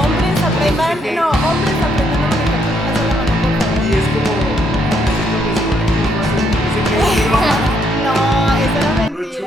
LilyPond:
<<
  \new Staff \with { instrumentName = "Distorted electric guitar" } { \time 4/4 \key a \mixolydian \tempo 4 = 185 <a, e a cis' e' a'>2 r2 | r1 | r1 | r1 |
r1 | <d, a, d a fis'>2~ <d, a, d a fis'>8 <d, a, d a fis'>8 <d, a, d a fis'>8 <a, e a cis' e' a'>8~ | <a, e a cis' e' a'>2 <a, e a cis' e' a'>8 <a, e a cis' e' a'>4 r8 | }
  \new Staff \with { instrumentName = "Distorted electric guitar" } { \clef bass \time 4/4 \key a \mixolydian <a, e a>8 <a, e>8 <a, e>8 <a, e a>8 r2 | <d, a, d>2.~ <d, a, d>8 <a, e a>8~ | <a, e a>2.~ <a, e a>8 r8 | <d, a, d>2.~ <d, a, d>8 <a, e a>8~ |
<a, e a>2.~ <a, e a>8 r8 | <d, a, d>2.~ <d, a, d>8 <a, e a>8~ | <a, e a>2.~ <a, e a>8 r8 | }
  \new Staff \with { instrumentName = "Distorted electric guitar" } { \clef bass \time 4/4 \key a \mixolydian <a, e a>8 <a, e>8 <a, e>8 <a, e a>8 r2 | <d, a, d>2~ <d, a, d>8 <d, a, d>8 <d, a, d>8 <a, e a>8~ | <a, e a>2 <a, e a>8 <a, e a>4 r8 | <d, a, d>2~ <d, a, d>8 <d, a, d>8 <d, a, d>8 <a, e a>8~ |
<a, e a>2 <a, e a>8 <a, e a>4 r8 | <d, a, d>2~ <d, a, d>8 <d, a, d>8 <d, a, d>8 <a, e a>8~ | <a, e a>2 <a, e a>8 <a, e a>4 r8 | }
  \new Staff \with { instrumentName = "Picked electric bass" } { \clef bass \time 4/4 \key a \mixolydian a,,8 a,,8 a,,8 cis,8 r2 | d,,8 d,,8 d,,8 d,,8 a,,8 g,,8 d,,8 a,,8 | a,,8 a,,8 a,,8 a,,8 a,,8 a,,8 g,,8 a,,8 | d,,8 d,,8 d,,8 d,,8 a,,8 g,,8 d,,8 a,,8 |
a,,8 a,,8 a,,8 a,,8 a,,8 a,,8 g,,8 cis,8 | d,,8 d,,8 d,,8 d,,8 a,,8 g,,8 gis,,8 a,,8 | a,,8 a,,8 a,,8 a,,8 a,,8 a,,8 g,,8 cis,8 | }
  \new DrumStaff \with { instrumentName = "Drums" } \drummode { \time 4/4 <cymc bd>8 <cymc bd>8 <cymc sn>8 cymc8 <cymc bd>4 r4 | <cymc bd>4 <cymc sn>8 bd8 <cymc bd>8 bd8 <cymc sn>8 bd8 | cymc4 <cymc sn>8 bd8 <cymc bd>8 bd8 <cymc sn>8 bd8 | <cymc bd>4 <cymc sn>8 bd8 <cymc bd>8 bd8 <cymc sn>8 <cymc bd>8 |
cymc4 <cymc sn>8 bd8 <cymc bd>8 bd8 sn8 sn8 | <cymc bd>4 <cymc sn>8 bd8 <cymc bd>8 bd8 <cymc sn>8 bd8 | cymc4 <cymc sn>8 bd8 <cymc bd>8 bd8 <cymc sn>8 bd8 | }
>>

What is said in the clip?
Hombres aprendan, no, hombres aprendan a manejar con una sola mano, por favor. Y es como, oh, pues déjame, se maneja más fácil y no sé qué, pero... no, eso era mentira.